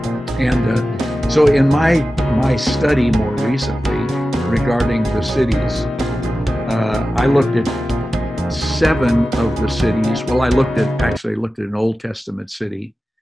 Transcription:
Already playing: grand piano C3 F3 A#3 C4
0.03 fretless electric bass A#2, clean electric guitar C4 D#4 G#4, closed hi-hat, low conga
0.16 muted fretless electric bass stroke, low conga
0.27 fretless electric bass A#1, clean electric guitar F3 C4 D#4 G#4, snare, closed hi-hat
0.51 grand piano C3 F3 A#3 F4, clean electric guitar F3 C4 D#4 G#4, kick, closed hi-hat, high conga
0.63 low conga
0.75 fretless electric bass A#2, closed hi-hat
0.87 low conga
0.99 fretless electric bass D2, grand piano C3 F3 A#3 D#4, clean electric guitar F3 C4 D#4 G#4, snare, closed hi-hat
1.23 fretless electric bass A#2, clean electric guitar C4 D#4 G#4, kick, closed hi-hat
1.34 high conga
1.46 fretless electric bass A#1, grand piano C3 F3 A#3 D#4, clean electric guitar F3 C4 D#4 G#4, kick, closed hi-hat, low conga
1.70 fretless electric bass F2, clean electric guitar C4 D#4 G#4, closed hi-hat, low conga
1.82 fretless electric bass D2, low conga
1.94 fretless electric bass A#1, clean electric guitar F3 C4 D#4 G#4, closed hi-hat
2.06 low conga
2.17 fretless electric bass C#2, grand piano C#3 F#3 B3 D#4, clean electric guitar F#3 B3 D#4 G#4, kick, closed hi-hat, high conga
2.29 low conga
2.42 fretless electric bass C#2, snare, closed hi-hat
2.54 low conga
2.66 fretless electric bass C#2, grand piano C#3 F#3 B3 D#4, clean electric guitar F#3 B3 D#4 G#4, snare, closed hi-hat
2.89 fretless electric bass C#2, closed hi-hat
3.01 high conga
3.13 fretless electric bass F2, grand piano C#3 F#3 B3 F#4, clean electric guitar F#3 B3 D#4 G#4, kick, closed hi-hat, low conga
3.37 fretless electric bass C#3, clean electric guitar B3 D#4 G#4, snare, closed hi-hat, low conga
3.49 muted fretless electric bass stroke, low conga
3.61 fretless electric bass C#2, clean electric guitar F#3 B3 D#4 G#4, closed hi-hat
3.72 low conga
3.84 grand piano C#3 F#3 B3 F#4, clean electric guitar F#3 B3 D#4 G#4, kick, closed hi-hat, high conga, low conga
3.96 low conga
4.09 fretless electric bass C#3, snare, closed hi-hat
4.21 low conga
4.33 fretless electric bass F2, grand piano C#3 F#3 B3 C#4, clean electric guitar F#3 B3 D#4 G#4, snare, closed hi-hat
4.45 low conga
4.57 fretless electric bass C#3, clean electric guitar B3 D#4 G#4, kick, closed hi-hat
4.68 high conga
4.80 fretless electric bass C#2, grand piano C#3 F#3 B3 D#4, clean electric guitar F#3 B3 D#4 G#4, kick, closed hi-hat, low conga
4.92 low conga
5.04 fretless electric bass G#1, clean electric guitar B3 D#4 G#4, grand piano G#5, snare, closed hi-hat, high conga
5.16 fretless electric bass F2, high conga
5.26 fretless electric bass B1, clean electric guitar F#3 B3 D#4 G#4, grand piano C#5, snare, closed hi-hat, low conga
5.39 low conga
5.51 fretless electric bass A#1, grand piano C3 F3 A#3 D#4, clean electric guitar F3 C4 D#4 G#4, kick, closed hi-hat, high conga
5.62 low conga
5.75 fretless electric bass A#1, closed hi-hat
5.98 fretless electric bass A#1, grand piano C3 F3 A#3 F4, clean electric guitar F3 C4 D#4 G#4, snare, closed hi-hat
6.22 fretless electric bass A#1, clean electric guitar C4 D#4 G#4, closed hi-hat
6.35 high conga
6.47 fretless electric bass D2, grand piano C3 F3 A#3 D#4, clean electric guitar F3 C4 D#4 G#4, kick, closed hi-hat, low conga
6.69 fretless electric bass A#2, closed hi-hat
6.81 muted fretless electric bass stroke
6.92 fretless electric bass A#1, clean electric guitar F3 C4 D#4 G#4, closed hi-hat
7.18 grand piano C3 F3 A#3 F4, clean electric guitar F3 C4 D#4 G#4, kick, closed hi-hat, high conga
7.30 low conga
7.42 fretless electric bass A#2, closed hi-hat
7.54 low conga
7.65 fretless electric bass D2, grand piano C3 F3 A#3 F4, clean electric guitar F3 C4 D#4 G#4, snare, closed hi-hat
7.89 fretless electric bass A#2, clean electric guitar C4 D#4 G#4, kick, closed hi-hat
8.01 high conga
8.13 fretless electric bass A#1, grand piano C3 F3 A#3 D#4, clean electric guitar F3 C4 D#4 G#4, kick, closed hi-hat, low conga
8.36 fretless electric bass F2, clean electric guitar C4 D#4 G#4, closed hi-hat, low conga
8.49 fretless electric bass D2, low conga
8.61 fretless electric bass D2, clean electric guitar F3 C4 D#4 G#4, closed hi-hat
8.73 low conga
8.84 fretless electric bass C#2, grand piano C#3 F#3 B3 D#4, clean electric guitar F#3 B3 D#4 G#4, kick, closed hi-hat, high conga
8.97 low conga
9.09 fretless electric bass C#2, closed hi-hat
9.21 low conga
9.32 fretless electric bass C#2, grand piano C#3 F#3 B3 D#4, clean electric guitar F#3 B3 D#4 G#4, snare, closed hi-hat
9.56 fretless electric bass C#2, clean electric guitar B3 D#4 G#4, closed hi-hat, low conga
9.68 high conga
9.80 fretless electric bass F2, grand piano C#3 F#3 B3 D#4, clean electric guitar F#3 B3 D#4 G#4, kick, snare, closed hi-hat, low conga
10.04 fretless electric bass C#3, clean electric guitar B3 D#4 G#4, closed hi-hat
10.17 muted fretless electric bass stroke, low conga
10.28 fretless electric bass C#2, clean electric guitar F#3 B3 D#4 G#4, closed hi-hat
10.51 grand piano C#3 F#3 B3 D#4, clean electric guitar F#3 B3 D#4 G#4, kick, closed hi-hat, high conga, low conga
10.64 low conga
10.76 fretless electric bass C#3, snare, low conga
10.88 low conga
10.99 fretless electric bass F2, grand piano C#3 F#3 B3 D#4, clean electric guitar F#3 B3 D#4 G#4, kick
11.12 mid tom

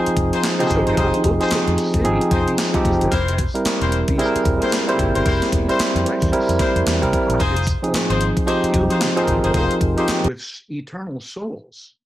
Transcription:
Already playing: tine electric piano F3 C4 D#4 G#4, horn section D#4 F4 G#4 C5
0.06 muted fingered electric bass stroke, closed hi-hat
0.16 fingered electric bass F1, kick, closed hi-hat
0.33 horn section D#4 F4 G#4 C5, closed hi-hat
0.43 snare, clap, closed hi-hat
0.59 tine electric piano F3 C4 D#4 G4, horn section D#4 F4 G#4 C5, closed hi-hat
0.67 fingered electric bass G#1, tine electric piano G#4, kick, closed hi-hat
0.87 fingered electric bass G1, horn section D#4 F4 G#4 C5, closed hi-hat
0.97 fingered electric bass F1, horn section D#4 F4 G#4 C5, kick, closed hi-hat
1.14 closed hi-hat
1.24 fingered electric bass F1, kick, closed hi-hat
1.40 tine electric piano F3 C4 D#4 G#4, horn section D#4 F4 G#4 C5, closed hi-hat
1.51 muted fingered electric bass stroke, snare, clap, closed hi-hat
1.67 fingered electric bass F2, closed hi-hat
1.78 closed hi-hat
1.94 fingered electric bass F1, kick, closed hi-hat
2.04 fingered electric bass G#1, tine electric piano F3 C4 D#4 G#4, closed hi-hat
2.21 closed hi-hat
2.31 fingered electric bass F2, horn section D#4 F4 G#4 C5, kick, closed hi-hat
2.48 closed hi-hat
2.58 snare, clap, closed hi-hat
2.74 tine electric piano F3 C4 D#4 G4, kick, closed hi-hat
2.85 fingered electric bass F1, kick, closed hi-hat
3.01 fingered electric bass G1, closed hi-hat
3.11 fingered electric bass F1, horn section E4 G4 A#4 C5, kick, closed hi-hat
3.28 closed hi-hat
3.38 kick, closed hi-hat
3.54 tine electric piano G3 C4 E4 A#4, closed hi-hat
3.65 muted fingered electric bass stroke, snare, clap, closed hi-hat
3.81 fingered electric bass E1, horn section E4 G4 A#4 C5, closed hi-hat
3.92 closed hi-hat
4.08 kick, closed hi-hat
4.18 tine electric piano G3 C4 E4 G#4, horn section E4 G4 A#4 C5, closed hi-hat
4.26 tine electric piano A#4
4.35 muted fingered electric bass stroke, closed hi-hat
4.45 fingered electric bass E1, kick, closed hi-hat
4.62 horn section E4 G4 A#4 C5, closed hi-hat
4.72 snare, clap, closed hi-hat
4.88 tine electric piano G3 C4 E4 C5, horn section E4 G4 A#4 C5, closed hi-hat
4.99 fingered electric bass G1, kick, closed hi-hat
5.15 fingered electric bass G1, horn section E4 G4 A#4 C5, closed hi-hat
5.25 fingered electric bass F1, horn section E4 G4 A#4 C5, kick, closed hi-hat
5.42 snare, closed hi-hat
5.52 fingered electric bass E1, kick, closed hi-hat
5.68 tine electric piano G3 C4 E4 C5, horn section E4 G4 A#4 C5, closed hi-hat
5.79 muted fingered electric bass stroke, snare, clap, closed hi-hat
5.95 fingered electric bass F2, closed hi-hat
6.06 closed hi-hat
6.22 fingered electric bass E2, kick, closed hi-hat
6.32 tine electric piano G3 C4 E4 A#4, closed hi-hat
6.49 fingered electric bass F2, closed hi-hat
6.59 horn section E4 G4 A#4 C5, kick, snare, closed hi-hat
6.75 fingered electric bass F2, closed hi-hat
6.86 fingered electric bass E2, snare, clap, closed hi-hat
7.02 fingered electric bass C2, tine electric piano G3 C4 E4 A#4, kick, closed hi-hat
7.13 kick, closed hi-hat
7.29 fingered electric bass A#1, closed hi-hat
7.39 fingered electric bass F1, horn section D#4 F4 G#4 C5, kick, closed hi-hat
7.56 closed hi-hat
7.67 kick, closed hi-hat
7.82 tine electric piano F3 C4 D#4 G#4, closed hi-hat
7.93 muted fingered electric bass stroke, snare, clap, closed hi-hat
8.09 fingered electric bass G#1, horn section D#4 F4 G#4 C5, closed hi-hat
8.21 closed hi-hat
8.37 kick, closed hi-hat
8.47 tine electric piano F3 C4 D#4 G4, horn section D#4 F4 G#4 C5, closed hi-hat
8.63 muted fingered electric bass stroke, closed hi-hat
8.74 fingered electric bass F1, kick, closed hi-hat
8.90 horn section D#4 F4 G#4 C5, closed hi-hat
9.01 snare, clap, closed hi-hat
9.16 tine electric piano F3 C4 D#4 G#4, horn section D#4 F4 G#4 C5, closed hi-hat
9.24 fingered electric bass G#1, tine electric piano A#4, kick
9.28 closed hi-hat
9.43 fingered electric bass G1, horn section D#4 F4 G#4 C5, closed hi-hat
9.54 horn section D#4 F4 G#4 C5, kick, closed hi-hat
9.71 closed hi-hat
9.81 fingered electric bass F1, kick, closed hi-hat
9.97 tine electric piano F3 C4 D#4 G4, horn section D#4 F4 G#4 C5, closed hi-hat
10.08 muted fingered electric bass stroke, snare, clap, closed hi-hat
10.24 fingered electric bass F2, closed hi-hat

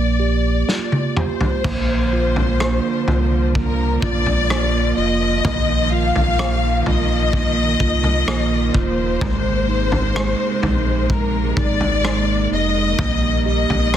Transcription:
Already playing: sub bass A#1, tine electric piano A#3, violin section D5
0.19 tine electric piano G4
0.68 tine electric piano F4, snare
0.92 high tom
1.16 tine electric piano G4, violin section C5, mid tom
1.41 floor tom
1.64 sub bass A#1, string section D3 F3 A#3, tine electric piano A#3, kick, floor tom, crash
2.13 tine electric piano F4
2.36 floor tom
2.60 tine electric piano A#3, cross-stick
3.07 sub bass C2, tine electric piano F4, floor tom
3.55 tine electric piano A#3, violin section A#4, kick
4.02 sub bass A#1, tine electric piano F4, violin section D5, kick
4.26 floor tom
4.50 tine electric piano A#3, cross-stick
4.97 sub bass F1, tine electric piano F4, violin section D#5
5.45 sub bass A#1, string section D#3, tine electric piano A#3, kick, floor tom
5.92 tine electric piano F4, violin section F5
6.16 sub bass A#1, floor tom
6.39 tine electric piano A#3, cross-stick
6.86 sub bass A#1, tine electric piano F4, violin section D#5, floor tom
7.33 tine electric piano A#3, kick, floor tom
7.80 sub bass C2, tine electric piano F4, kick
8.04 floor tom
8.27 sub bass A#1, tine electric piano A#3, cross-stick
8.74 sub bass D#1, tine electric piano F4, violin section C5, kick
9.21 sub bass G#1, string section C3 G#3, tine electric piano G#3, kick, floor tom
9.69 tine electric piano D#4
9.92 floor tom
10.16 tine electric piano G#3, cross-stick
10.63 sub bass A#1, tine electric piano D#4, floor tom
11.10 tine electric piano G#3, violin section A#4, kick
11.57 sub bass G#1, tine electric piano D#4, violin section D5, kick
11.81 floor tom
12.04 tine electric piano G#3, cross-stick
12.51 sub bass F1, tine electric piano D#4, violin section D#5
12.98 sub bass A#1, string section D#3 G3, tine electric piano A#3, kick, floor tom
13.46 tine electric piano G4, violin section D#5
13.70 sub bass A#1, floor tom
13.93 tine electric piano A#3

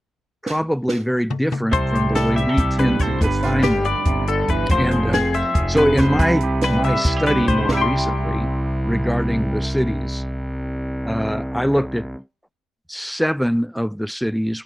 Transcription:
0.46 snare
0.89 snare
1.30 mid tom
1.52 mid tom
1.71 fingered electric bass C2, clean electric guitar C3 A4 C5, kick, closed hi-hat
1.95 clean electric guitar G4, closed hi-hat
2.15 clean electric guitar G3 A4, snare, closed hi-hat
2.36 clean electric guitar G4 E5, closed hi-hat
2.49 clean electric guitar A4
2.57 fingered electric bass C2, clean electric guitar G4, kick, closed hi-hat
2.79 clean electric guitar G2 B4, closed hi-hat
2.99 fingered electric bass C2, clean electric guitar A4 C5, kick, closed hi-hat
3.21 fingered electric bass G1, clean electric guitar G2 B4, kick, closed hi-hat
3.43 clean electric guitar F4, snare, closed hi-hat
3.63 clean electric guitar G3 G4, snare, closed hi-hat
3.85 clean electric guitar B4 D5, closed hi-hat
4.05 fingered electric bass G1, clean electric guitar C3, kick, closed hi-hat
4.27 clean electric guitar D3 A4, closed hi-hat
4.48 fingered electric bass G1, clean electric guitar E3 B4, kick, closed hi-hat
4.70 fingered electric bass F1, clean electric guitar F3 C5, kick, closed hi-hat
4.91 clean electric guitar G#4, closed hi-hat
5.13 clean electric guitar C4 G#4, snare, closed hi-hat
5.34 clean electric guitar C5 E5, closed hi-hat
5.54 fingered electric bass F1, clean electric guitar G#4, kick, closed hi-hat
5.75 clean electric guitar C3 B4, closed hi-hat
5.97 fingered electric bass F1, clean electric guitar B4 C5, kick, snare, closed hi-hat
6.19 fingered electric bass C2, clean electric guitar C3 B4, kick, closed hi-hat
6.41 clean electric guitar G4, closed hi-hat
6.61 clean electric guitar G3 B4, snare, closed hi-hat
6.84 clean electric guitar B4 E5, closed hi-hat
7.04 fingered electric bass C2, clean electric guitar E4, kick, closed hi-hat
7.17 clean electric guitar G4
7.26 clean electric guitar G2 B4, closed hi-hat
7.47 fingered electric bass C2, clean electric guitar B4 C5, kick, closed hi-hat
7.68 fingered electric bass C2, clean electric guitar C3 G3, snare
7.72 clean electric guitar E4 G4 E5
7.77 clean electric guitar G5
7.82 clean electric guitar C6

